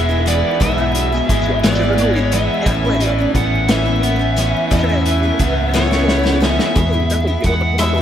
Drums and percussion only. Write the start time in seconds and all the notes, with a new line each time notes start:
0.27 closed hi-hat
0.61 kick, closed hi-hat
0.95 closed hi-hat
1.29 kick, closed hi-hat
1.64 snare, closed hi-hat
1.98 closed hi-hat
2.32 closed hi-hat
2.66 kick, closed hi-hat
3.00 closed hi-hat
3.35 kick, closed hi-hat
3.69 snare, closed hi-hat
4.03 closed hi-hat
4.37 closed hi-hat
4.71 kick, closed hi-hat
5.06 closed hi-hat
5.39 kick, closed hi-hat
5.74 snare
5.92 snare
6.08 snare
6.25 snare
6.42 snare
6.59 snare
6.76 kick, closed hi-hat
7.10 closed hi-hat
7.44 kick, closed hi-hat
7.78 cross-stick, closed hi-hat